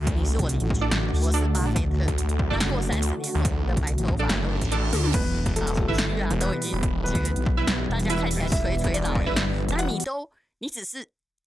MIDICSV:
0, 0, Header, 1, 8, 480
1, 0, Start_track
1, 0, Key_signature, 1, "minor"
1, 0, Tempo, 422535
1, 78, Time_signature, 4, 2, 24, 8
1, 11409, End_track
2, 0, Start_track
2, 0, Title_t, "Synth stab"
2, 0, Program_c, 0, 62
2, 923, Note_on_c, 0, 62, 87
2, 923, Note_on_c, 0, 69, 79
2, 923, Note_on_c, 0, 74, 92
2, 1031, Note_off_c, 0, 62, 0
2, 1031, Note_off_c, 0, 69, 0
2, 1031, Note_off_c, 0, 74, 0
2, 1519, Note_on_c, 0, 62, 88
2, 1519, Note_on_c, 0, 69, 79
2, 1519, Note_on_c, 0, 74, 94
2, 1635, Note_off_c, 0, 62, 0
2, 1635, Note_off_c, 0, 69, 0
2, 1635, Note_off_c, 0, 74, 0
2, 2842, Note_on_c, 0, 69, 74
2, 2842, Note_on_c, 0, 74, 88
2, 2843, Note_on_c, 0, 62, 83
2, 2910, Note_off_c, 0, 69, 0
2, 2910, Note_off_c, 0, 74, 0
2, 2911, Note_off_c, 0, 62, 0
2, 4762, Note_on_c, 0, 62, 85
2, 4762, Note_on_c, 0, 69, 76
2, 4762, Note_on_c, 0, 74, 95
2, 4871, Note_off_c, 0, 62, 0
2, 4871, Note_off_c, 0, 69, 0
2, 4871, Note_off_c, 0, 74, 0
2, 5358, Note_on_c, 0, 62, 84
2, 5358, Note_on_c, 0, 69, 76
2, 5358, Note_on_c, 0, 74, 99
2, 5475, Note_off_c, 0, 62, 0
2, 5475, Note_off_c, 0, 69, 0
2, 5475, Note_off_c, 0, 74, 0
2, 6682, Note_on_c, 0, 64, 83
2, 6682, Note_on_c, 0, 71, 75
2, 6682, Note_on_c, 0, 76, 90
2, 6750, Note_off_c, 0, 64, 0
2, 6750, Note_off_c, 0, 71, 0
2, 6750, Note_off_c, 0, 76, 0
2, 8603, Note_on_c, 0, 64, 87
2, 8603, Note_on_c, 0, 71, 79
2, 8603, Note_on_c, 0, 76, 97
2, 8711, Note_off_c, 0, 64, 0
2, 8711, Note_off_c, 0, 71, 0
2, 8711, Note_off_c, 0, 76, 0
2, 9199, Note_on_c, 0, 64, 87
2, 9199, Note_on_c, 0, 71, 76
2, 9199, Note_on_c, 0, 76, 97
2, 9315, Note_off_c, 0, 64, 0
2, 9315, Note_off_c, 0, 71, 0
2, 9315, Note_off_c, 0, 76, 0
2, 10523, Note_on_c, 0, 64, 82
2, 10523, Note_on_c, 0, 71, 77
2, 10523, Note_on_c, 0, 76, 86
2, 10591, Note_off_c, 0, 64, 0
2, 10591, Note_off_c, 0, 71, 0
2, 10591, Note_off_c, 0, 76, 0
2, 11409, End_track
3, 0, Start_track
3, 0, Title_t, "Grand piano"
3, 0, Program_c, 1, 0
3, 5838, Note_on_c, 1, 59, 75
3, 5838, Note_on_c, 1, 71, 97
3, 6237, Note_off_c, 1, 59, 0
3, 6237, Note_off_c, 1, 71, 0
3, 6318, Note_on_c, 1, 57, 75
3, 6318, Note_on_c, 1, 69, 97
3, 7185, Note_off_c, 1, 69, 0
3, 7186, Note_off_c, 1, 57, 0
3, 7278, Note_on_c, 1, 59, 76
3, 7279, Note_on_c, 1, 71, 91
3, 7906, Note_off_c, 1, 59, 0
3, 7906, Note_off_c, 1, 71, 0
3, 7998, Note_on_c, 1, 59, 78
3, 7998, Note_on_c, 1, 71, 98
3, 8865, Note_off_c, 1, 59, 0
3, 8865, Note_off_c, 1, 71, 0
3, 9679, Note_on_c, 1, 64, 76
3, 9679, Note_on_c, 1, 76, 97
3, 10078, Note_off_c, 1, 64, 0
3, 10078, Note_off_c, 1, 76, 0
3, 10158, Note_on_c, 1, 74, 94
3, 10159, Note_on_c, 1, 62, 78
3, 11026, Note_off_c, 1, 62, 0
3, 11026, Note_off_c, 1, 74, 0
3, 11118, Note_on_c, 1, 78, 94
3, 11119, Note_on_c, 1, 66, 78
3, 11409, Note_off_c, 1, 66, 0
3, 11409, Note_off_c, 1, 78, 0
3, 11409, End_track
4, 0, Start_track
4, 0, Title_t, "Supersaw synth"
4, 0, Program_c, 2, 81
4, 0, Note_on_c, 2, 50, 78
4, 0, Note_on_c, 2, 57, 72
4, 0, Note_on_c, 2, 66, 91
4, 5793, Note_off_c, 2, 50, 0
4, 5793, Note_off_c, 2, 57, 0
4, 5793, Note_off_c, 2, 66, 0
4, 5838, Note_on_c, 2, 52, 78
4, 5839, Note_on_c, 2, 55, 89
4, 5839, Note_on_c, 2, 59, 73
4, 11409, Note_off_c, 2, 52, 0
4, 11409, Note_off_c, 2, 55, 0
4, 11409, Note_off_c, 2, 59, 0
4, 11409, End_track
5, 0, Start_track
5, 0, Title_t, "Wobble bass"
5, 0, Program_c, 3, 39
5, 443, Note_on_c, 3, 36, 98
5, 663, Note_off_c, 3, 36, 0
5, 683, Note_on_c, 3, 33, 96
5, 1020, Note_off_c, 3, 33, 0
5, 1039, Note_on_c, 3, 33, 102
5, 1260, Note_off_c, 3, 33, 0
5, 1279, Note_on_c, 3, 38, 99
5, 1980, Note_off_c, 3, 38, 0
5, 1999, Note_on_c, 3, 38, 94
5, 2343, Note_off_c, 3, 38, 0
5, 2842, Note_on_c, 3, 30, 99
5, 3303, Note_off_c, 3, 30, 0
5, 4282, Note_on_c, 3, 36, 96
5, 4503, Note_off_c, 3, 36, 0
5, 4522, Note_on_c, 3, 33, 96
5, 4860, Note_off_c, 3, 33, 0
5, 5598, Note_on_c, 3, 38, 98
5, 5820, Note_off_c, 3, 38, 0
5, 5838, Note_on_c, 3, 28, 97
5, 6183, Note_off_c, 3, 28, 0
5, 6682, Note_on_c, 3, 31, 96
5, 7142, Note_off_c, 3, 31, 0
5, 8123, Note_on_c, 3, 38, 101
5, 8343, Note_off_c, 3, 38, 0
5, 8362, Note_on_c, 3, 35, 98
5, 8700, Note_off_c, 3, 35, 0
5, 8718, Note_on_c, 3, 35, 96
5, 8940, Note_off_c, 3, 35, 0
5, 8958, Note_on_c, 3, 28, 95
5, 9458, Note_off_c, 3, 28, 0
5, 9458, Note_on_c, 3, 27, 95
5, 9660, Note_off_c, 3, 27, 0
5, 9678, Note_on_c, 3, 28, 99
5, 10022, Note_off_c, 3, 28, 0
5, 10522, Note_on_c, 3, 31, 97
5, 10983, Note_off_c, 3, 31, 0
5, 11409, End_track
6, 0, Start_track
6, 0, Title_t, "Detuned saw bass"
6, 0, Program_c, 4, 39
6, 0, Note_on_c, 4, 38, 98
6, 423, Note_off_c, 4, 38, 0
6, 2362, Note_on_c, 4, 38, 102
6, 2823, Note_off_c, 4, 38, 0
6, 3322, Note_on_c, 4, 38, 98
6, 3543, Note_off_c, 4, 38, 0
6, 3802, Note_on_c, 4, 38, 98
6, 4262, Note_off_c, 4, 38, 0
6, 4878, Note_on_c, 4, 30, 97
6, 5222, Note_off_c, 4, 30, 0
6, 5242, Note_on_c, 4, 33, 97
6, 5580, Note_off_c, 4, 33, 0
6, 6202, Note_on_c, 4, 28, 100
6, 6662, Note_off_c, 4, 28, 0
6, 7161, Note_on_c, 4, 28, 96
6, 7382, Note_off_c, 4, 28, 0
6, 7642, Note_on_c, 4, 28, 97
6, 8102, Note_off_c, 4, 28, 0
6, 10042, Note_on_c, 4, 28, 97
6, 10502, Note_off_c, 4, 28, 0
6, 11002, Note_on_c, 4, 28, 101
6, 11222, Note_off_c, 4, 28, 0
6, 11409, End_track
7, 0, Start_track
7, 0, Title_t, "Reverse cymbal"
7, 0, Program_c, 5, 119
7, 4878, Note_on_c, 5, 60, 62
7, 5838, Note_off_c, 5, 60, 0
7, 11409, End_track
8, 0, Start_track
8, 0, Title_t, "Drums"
8, 78, Note_on_c, 9, 42, 74
8, 79, Note_on_c, 9, 36, 112
8, 192, Note_off_c, 9, 36, 0
8, 192, Note_off_c, 9, 42, 0
8, 443, Note_on_c, 9, 36, 59
8, 443, Note_on_c, 9, 42, 50
8, 556, Note_off_c, 9, 36, 0
8, 556, Note_off_c, 9, 42, 0
8, 558, Note_on_c, 9, 42, 80
8, 672, Note_off_c, 9, 42, 0
8, 683, Note_on_c, 9, 42, 50
8, 796, Note_off_c, 9, 42, 0
8, 799, Note_on_c, 9, 36, 106
8, 912, Note_off_c, 9, 36, 0
8, 1039, Note_on_c, 9, 38, 118
8, 1039, Note_on_c, 9, 42, 77
8, 1152, Note_off_c, 9, 38, 0
8, 1152, Note_off_c, 9, 42, 0
8, 1403, Note_on_c, 9, 42, 53
8, 1516, Note_off_c, 9, 42, 0
8, 1518, Note_on_c, 9, 42, 77
8, 1632, Note_off_c, 9, 42, 0
8, 1758, Note_on_c, 9, 46, 90
8, 1872, Note_off_c, 9, 46, 0
8, 1998, Note_on_c, 9, 36, 114
8, 1998, Note_on_c, 9, 42, 80
8, 2112, Note_off_c, 9, 36, 0
8, 2112, Note_off_c, 9, 42, 0
8, 2362, Note_on_c, 9, 36, 57
8, 2362, Note_on_c, 9, 42, 53
8, 2476, Note_off_c, 9, 36, 0
8, 2476, Note_off_c, 9, 42, 0
8, 2479, Note_on_c, 9, 42, 79
8, 2592, Note_off_c, 9, 42, 0
8, 2602, Note_on_c, 9, 42, 54
8, 2716, Note_off_c, 9, 42, 0
8, 2718, Note_on_c, 9, 36, 101
8, 2832, Note_off_c, 9, 36, 0
8, 2958, Note_on_c, 9, 38, 114
8, 2958, Note_on_c, 9, 42, 78
8, 3072, Note_off_c, 9, 38, 0
8, 3072, Note_off_c, 9, 42, 0
8, 3322, Note_on_c, 9, 42, 53
8, 3436, Note_off_c, 9, 42, 0
8, 3438, Note_on_c, 9, 42, 82
8, 3551, Note_off_c, 9, 42, 0
8, 3678, Note_on_c, 9, 46, 100
8, 3791, Note_off_c, 9, 46, 0
8, 3918, Note_on_c, 9, 36, 117
8, 3918, Note_on_c, 9, 42, 84
8, 4031, Note_off_c, 9, 42, 0
8, 4032, Note_off_c, 9, 36, 0
8, 4282, Note_on_c, 9, 36, 58
8, 4282, Note_on_c, 9, 42, 56
8, 4396, Note_off_c, 9, 36, 0
8, 4396, Note_off_c, 9, 42, 0
8, 4398, Note_on_c, 9, 42, 82
8, 4512, Note_off_c, 9, 42, 0
8, 4522, Note_on_c, 9, 42, 56
8, 4636, Note_off_c, 9, 42, 0
8, 4638, Note_on_c, 9, 36, 105
8, 4752, Note_off_c, 9, 36, 0
8, 4878, Note_on_c, 9, 38, 114
8, 4878, Note_on_c, 9, 42, 79
8, 4992, Note_off_c, 9, 38, 0
8, 4992, Note_off_c, 9, 42, 0
8, 5242, Note_on_c, 9, 36, 59
8, 5242, Note_on_c, 9, 42, 55
8, 5356, Note_off_c, 9, 36, 0
8, 5356, Note_off_c, 9, 42, 0
8, 5358, Note_on_c, 9, 42, 81
8, 5472, Note_off_c, 9, 42, 0
8, 5598, Note_on_c, 9, 46, 98
8, 5598, Note_on_c, 9, 48, 63
8, 5712, Note_off_c, 9, 46, 0
8, 5712, Note_off_c, 9, 48, 0
8, 5722, Note_on_c, 9, 47, 76
8, 5836, Note_off_c, 9, 47, 0
8, 5838, Note_on_c, 9, 36, 123
8, 5838, Note_on_c, 9, 42, 87
8, 5838, Note_on_c, 9, 49, 79
8, 5951, Note_off_c, 9, 42, 0
8, 5951, Note_off_c, 9, 49, 0
8, 5952, Note_off_c, 9, 36, 0
8, 6202, Note_on_c, 9, 36, 63
8, 6202, Note_on_c, 9, 42, 56
8, 6315, Note_off_c, 9, 42, 0
8, 6316, Note_off_c, 9, 36, 0
8, 6318, Note_on_c, 9, 42, 83
8, 6432, Note_off_c, 9, 42, 0
8, 6442, Note_on_c, 9, 42, 58
8, 6556, Note_off_c, 9, 42, 0
8, 6558, Note_on_c, 9, 36, 109
8, 6672, Note_off_c, 9, 36, 0
8, 6798, Note_on_c, 9, 38, 118
8, 6798, Note_on_c, 9, 42, 85
8, 6911, Note_off_c, 9, 38, 0
8, 6911, Note_off_c, 9, 42, 0
8, 7162, Note_on_c, 9, 42, 58
8, 7276, Note_off_c, 9, 42, 0
8, 7278, Note_on_c, 9, 42, 84
8, 7392, Note_off_c, 9, 42, 0
8, 7518, Note_on_c, 9, 46, 95
8, 7632, Note_off_c, 9, 46, 0
8, 7758, Note_on_c, 9, 36, 122
8, 7758, Note_on_c, 9, 42, 86
8, 7872, Note_off_c, 9, 36, 0
8, 7872, Note_off_c, 9, 42, 0
8, 8122, Note_on_c, 9, 36, 65
8, 8122, Note_on_c, 9, 42, 57
8, 8236, Note_off_c, 9, 36, 0
8, 8236, Note_off_c, 9, 42, 0
8, 8238, Note_on_c, 9, 42, 88
8, 8351, Note_off_c, 9, 42, 0
8, 8362, Note_on_c, 9, 42, 57
8, 8476, Note_off_c, 9, 42, 0
8, 8478, Note_on_c, 9, 36, 112
8, 8592, Note_off_c, 9, 36, 0
8, 8718, Note_on_c, 9, 38, 123
8, 8718, Note_on_c, 9, 42, 83
8, 8831, Note_off_c, 9, 38, 0
8, 8831, Note_off_c, 9, 42, 0
8, 9082, Note_on_c, 9, 42, 57
8, 9196, Note_off_c, 9, 42, 0
8, 9198, Note_on_c, 9, 42, 87
8, 9312, Note_off_c, 9, 42, 0
8, 9438, Note_on_c, 9, 46, 95
8, 9551, Note_off_c, 9, 46, 0
8, 9678, Note_on_c, 9, 36, 122
8, 9678, Note_on_c, 9, 42, 82
8, 9792, Note_off_c, 9, 36, 0
8, 9792, Note_off_c, 9, 42, 0
8, 10042, Note_on_c, 9, 36, 65
8, 10042, Note_on_c, 9, 42, 57
8, 10156, Note_off_c, 9, 36, 0
8, 10156, Note_off_c, 9, 42, 0
8, 10158, Note_on_c, 9, 42, 84
8, 10272, Note_off_c, 9, 42, 0
8, 10283, Note_on_c, 9, 42, 57
8, 10396, Note_off_c, 9, 42, 0
8, 10398, Note_on_c, 9, 36, 117
8, 10512, Note_off_c, 9, 36, 0
8, 10638, Note_on_c, 9, 38, 127
8, 10638, Note_on_c, 9, 42, 82
8, 10752, Note_off_c, 9, 38, 0
8, 10752, Note_off_c, 9, 42, 0
8, 11002, Note_on_c, 9, 42, 57
8, 11116, Note_off_c, 9, 42, 0
8, 11118, Note_on_c, 9, 42, 83
8, 11232, Note_off_c, 9, 42, 0
8, 11358, Note_on_c, 9, 46, 93
8, 11409, Note_off_c, 9, 46, 0
8, 11409, End_track
0, 0, End_of_file